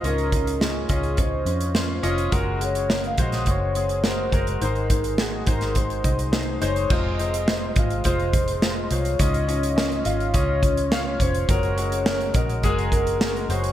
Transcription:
<<
  \new Staff \with { instrumentName = "Soft synth lead" } { \time 4/4 \key des \major \tempo 4 = 105 bes'4 aes'4 c''4. r8 | r8 des''8. f''16 ees''8 des''4 c''4 | bes'4 aes'8 bes'8 r4. des''8 | ees''4. f''8 c''4. des''8 |
ees''4. f''8 des''4. c''8 | des''4. ees''8 bes'4. des''8 | }
  \new Staff \with { instrumentName = "Grand piano" } { \time 4/4 \key des \major <des' f' ees''>8 <des' f' ees''>8 <des' f' ees''>8 <des' f' ees''>8 <des' f' ees''>8 <des' f' ees''>8 <des' f' c''>8 <des' f' ees''>8 | <aes ges' bes'>8 <aes ges' bes'>8 <aes ges' bes'>8 <aes ges' c''>8 <aes ges' c''>8 <aes ges' aes'>8 <aes ges' bes'>8 <aes ges' bes'>8 | <aes ees' c''>8 <aes ees' c''>8 <aes ees' ges'>8 <aes ees' c''>8 <aes ees' c''>8 <aes ees' ees''>8 <aes ees' c''>8 <aes ees' c''>8 | <aes f' c''>8 <aes f' c''>8 <aes f' c''>8 <aes f' ees''>8 <aes f' c''>8 <aes f' c''>8 <aes f' ees''>8 <aes f' c''>8 |
<des' f' ees''>8 <des' f' ees''>8 <des' f' ees''>8 <des' f' ees''>8 <des' f' ees''>8 <des' f' ees''>8 <des' f' f''>8 <des' f' des''>8 | <aes ges' bes'>8 <aes ges' bes'>8 <aes ges' bes'>8 <aes ges' bes'>8 <aes ges' aes'>8 <aes ges' bes'>8 <aes ges' bes'>8 <aes ges' c''>8 | }
  \new Staff \with { instrumentName = "Grand piano" } { \clef bass \time 4/4 \key des \major aes,4. r2 r8 | des4. r2 r8 | <aes, ees>4. r2 r8 | c4. r2 r8 |
aes,4. r2 r8 | des4. r2 r8 | }
  \new Staff \with { instrumentName = "Fingered electric bass" } { \clef bass \time 4/4 \key des \major des,4. des,4 f,4 f,,8 | ges,,4. bes,,8 ges,,4. ges,,8 | aes,,4. aes,,4 c,4 ges,,8 | f,,4. aes,,8 f,,4. c,8 |
des,4. aes,,8 des,4. f,,8 | ges,,4. bes,,8 ges,,4. ges,,8 | }
  \new DrumStaff \with { instrumentName = "Drums" } \drummode { \time 4/4 hh16 hh16 <hh bd>16 hh16 sn8 <hh bd>16 hh16 <hh bd>8 hh16 hh16 sn8 hh16 hh16 | <hh bd>8 hh16 hh16 sn16 hh16 <hh bd>16 <hh sn>16 <hh bd>8 hh16 hh16 sn8 <hh bd>16 hh16 | hh16 hh16 <hh bd>16 hh16 sn8 <hh bd>16 <hh sn>16 <hh bd>16 hh16 <hh bd>16 hh16 sn8 hh16 hh16 | <cymc bd>8 hh16 hh16 sn8 <hh bd>16 hh16 <hh bd>16 hh16 <hh bd>16 hh16 sn8 hh16 hh16 |
<hh bd>16 hh16 hh16 hh16 sn16 hh16 hh16 hh16 <hh bd>8 <hh bd>16 hh16 sn8 <hh bd>16 hh16 | <hh bd>16 hh16 hh16 hh16 sn16 hh16 <hh bd>16 hh16 <hh bd>16 hh16 <hh bd>16 hh16 sn16 hh16 hh16 hh16 | }
>>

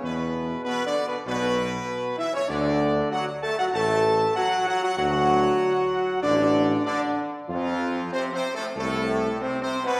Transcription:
<<
  \new Staff \with { instrumentName = "Trumpet section" } { \time 4/4 \key d \lydian \tempo 4 = 96 b'4 \tuplet 3/2 { b'8 d''8 b'8 } b'4. e''16 cis''16 | d''4 fis''8 a''16 fis''16 a''4 fis''8 fis''16 fis''16 | fis''2 d''4 d''8 r8 | f'4 \tuplet 3/2 { c''8 c''8 a'8 } a'4 \tuplet 3/2 { c''8 c''8 b'8 } | }
  \new Staff \with { instrumentName = "French horn section" } { \time 4/4 \key d \lydian b4 \tuplet 3/2 { b8 d'8 b8 } b4. e'16 cis'16 | d'4 fis'8 a'16 fis'16 a'4 fis'8 fis'16 fis'16 | fis'2 d'4 d'8 r8 | f4 \tuplet 3/2 { c'8 c'8 a8 } a4 \tuplet 3/2 { c'8 c'8 b8 } | }
  \new Staff \with { instrumentName = "Trombone section" } { \clef bass \time 4/4 \key d \lydian b,4 \tuplet 3/2 { b,8 d8 b,8 } b,4. e16 cis16 | d4 fis8 a16 fis16 a4 fis8 fis16 fis16 | fis2 d4 d8 r8 | f,4 \tuplet 3/2 { c8 c8 a,8 } a,4 \tuplet 3/2 { c8 c8 b,8 } | }
  \new Staff \with { instrumentName = "Tuba" } { \clef bass \time 4/4 \key d \lydian e,4 r4 b,,4 r4 | d,4 r4 a,,4 r4 | d,4 r4 a,,4 r4 | f,4 r4 c,4 r4 | }
>>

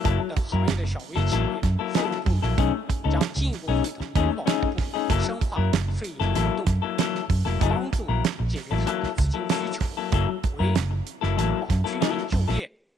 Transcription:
<<
  \new Staff \with { instrumentName = "Clean electric guitar" } { \time 4/4 \key b \major \tempo 4 = 95 <fis ais e' a'>16 r8 <fis ais e' ais'>16 r8. <fis ais e' a'>16 <fis ais e' a'>16 r8 <fis ais e' a'>16 <fis ais e' a'>16 r8 <fis ais e' a'>16 | <a cis' dis' gis'>16 r8 <a cis' dis' a'>16 r8. <a cis' dis' gis'>16 r8 <a cis' dis' gis'>16 r16 <a cis' dis' gis'>16 r8 <a cis' dis' gis'>16 | <fis ais e' a'>16 r8 <fis ais e' ais'>16 r8. <fis ais e' a'>16 <fis ais e' a'>16 r8 <fis ais e' a'>16 <fis ais e' a'>16 r8 <fis ais e' a'>16 | <fis ais e' a'>16 r8 <fis ais e' ais'>16 r8. <fis ais e' a'>16 <fis ais e' a'>16 r8 <fis ais e' a'>16 <fis ais e' a'>16 r8 <fis ais e' a'>16 |
<fis ais e' a'>16 r8 <fis ais e' ais'>16 r8. <fis ais e' a'>16 <fis ais e' a'>16 r8 <fis ais e' a'>16 <fis ais e' a'>16 r8 <fis ais e' a'>16 | }
  \new Staff \with { instrumentName = "Fingered electric bass" } { \clef bass \time 4/4 \key b \major fis,,16 r8 fis,16 fis,,8 r16 fis,,16 a,,16 r16 fis,16 r8. fis,16 ais,,16 | b,,16 r8 cis,16 r16 cis,16 r16 b,,16 r8 dis,16 r4 r16 | fis,,16 r8 fis,16 fis,,8 r16 fis,,16 a,,16 r16 fis,16 r8. fis,16 eis,,16 | fis,,16 r8 ais,,16 r16 ais,,16 r16 a,,16 r8 cis,16 r4 r16 |
fis,,16 r8 fis,16 fis,,8 r16 fis,,16 a,,16 r16 fis,16 r8. fis,16 ais,,16 | }
  \new DrumStaff \with { instrumentName = "Drums" } \drummode { \time 4/4 <hh bd>8 <hh bd>8 <hh sn>8 hho16 sn16 hh8 <hh bd sn>8 <hh sn>16 sn16 <hho bd>16 sn16 | <hh bd>8 <hh bd>8 <hh sn>8 <hho sn>8 hh16 sn16 <hh bd>8 <hh sn>16 bd16 <hho bd sn>8 | <hh bd>8 <hh bd>8 <hh sn>8 hh16 sn16 hh8 <hh bd sn>8 <hh sn>16 sn16 <hho bd>16 sn16 | <hh bd>8 <hh bd>8 <hh sn>8 <hho sn>8 hh16 sn16 <hh bd>8 <hh sn>8 <hho bd sn>8 |
<hh bd>8 <hh bd>8 <hh sn>8 hh16 sn16 hh8 <hh bd sn>8 <hh sn>16 sn16 <hho bd>16 sn16 | }
>>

